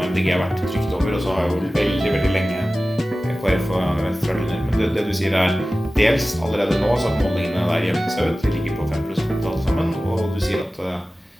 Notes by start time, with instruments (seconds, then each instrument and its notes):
Already playing: hollow-body jazz guitar A3 E4 G4 C5
0.01 grand piano F#4, snare
0.14 picked electric bass F#2, snare
0.26 grand piano E4, high tom
0.39 high tom
0.51 grand piano F#4, hollow-body jazz guitar F#5, mid tom
0.62 hollow-body jazz guitar A3 E4 G4 C5, mid tom
0.75 picked electric bass A2, grand piano G4, hollow-body jazz guitar E5, floor tom
0.88 floor tom
0.99 picked electric bass B1, hollow-body jazz guitar B3 F#4 A4 D5, grand piano D4, kick, closed hi-hat
1.24 grand piano F#4, snare, closed hi-hat
1.37 picked electric bass E2
1.49 grand piano E4, closed hi-hat
1.74 picked electric bass B1, grand piano F#4, soprano saxophone D5, snare, closed hi-hat
1.87 hollow-body jazz guitar B3 F#4 A4 D5
1.98 grand piano G4, soprano saxophone E5, closed hi-hat
2.12 picked electric bass D2
2.23 picked electric bass F#2, hollow-body jazz guitar B3 F#4 A4 D5, grand piano D4, kick, closed hi-hat
2.49 grand piano F#4, closed hi-hat
2.61 picked electric bass A2
2.73 grand piano E4, soprano saxophone D5, closed hi-hat
2.98 grand piano F#4, soprano saxophone B4, snare, closed hi-hat
3.11 hollow-body jazz guitar B3 F#4 A4 D5
3.23 picked electric bass B2, grand piano G4, closed hi-hat
3.48 picked electric bass A1, hollow-body jazz guitar A3 E4 G4 C5, grand piano E4, kick, closed hi-hat
3.73 grand piano G4, closed hi-hat
3.85 picked electric bass D2
3.98 grand piano E4, closed hi-hat
4.22 picked electric bass A1, grand piano F#4, snare, closed hi-hat
4.34 hollow-body jazz guitar A3 E4 G4 C5
4.48 grand piano G4, closed hi-hat
4.60 picked electric bass C2
4.72 picked electric bass E2, hollow-body jazz guitar A3 E4 G4 D5, grand piano E4, kick, closed hi-hat
4.98 grand piano G4, closed hi-hat
5.10 picked electric bass F#2
5.23 grand piano E4, closed hi-hat
5.47 grand piano F#4, hollow-body jazz guitar G5, snare
5.58 hollow-body jazz guitar A3 E4 G4 C5, high tom
5.71 picked electric bass A2, grand piano G4, mid tom
5.85 floor tom
5.95 picked electric bass B1, hollow-body jazz guitar B3 F#4 A4 D5, grand piano D4, kick, closed hi-hat
6.20 grand piano F#4, snare, closed hi-hat
6.33 picked electric bass E2
6.46 grand piano E4, closed hi-hat
6.70 picked electric bass B1, grand piano F#4, soprano saxophone D5, snare, closed hi-hat
6.82 hollow-body jazz guitar B3 F#4 A4 D5
6.95 grand piano G4, soprano saxophone E5, closed hi-hat
7.08 picked electric bass D2
7.20 picked electric bass F#2, hollow-body jazz guitar B3 F#4 A4 D5, grand piano D4, soprano saxophone D5, kick, closed hi-hat
7.44 grand piano F#4, closed hi-hat
7.57 picked electric bass A2
7.69 grand piano E4, closed hi-hat
7.94 grand piano F#4, soprano saxophone F#5, snare, closed hi-hat
8.07 hollow-body jazz guitar B3 F#4 A4 D5
8.19 picked electric bass E2, grand piano G4, closed hi-hat
8.43 picked electric bass A1, hollow-body jazz guitar A3 E4 G4 C5, grand piano E4, kick, closed hi-hat
8.68 grand piano G4, closed hi-hat
8.81 picked electric bass D2
8.93 grand piano E4, snare, closed hi-hat
9.17 picked electric bass A1, grand piano F#4, snare, closed hi-hat
9.30 hollow-body jazz guitar A3 E4 G4 D5
9.42 grand piano G4, snare, closed hi-hat
9.55 picked electric bass C2
9.67 picked electric bass E2, hollow-body jazz guitar A3 E4 G4 C5, grand piano E4, kick, closed hi-hat
9.92 grand piano G4, closed hi-hat
10.04 picked electric bass F#2
10.17 grand piano E4, closed hi-hat
10.42 grand piano F#4, soprano saxophone C5, kick
10.53 hollow-body jazz guitar A3 E4 G4 C5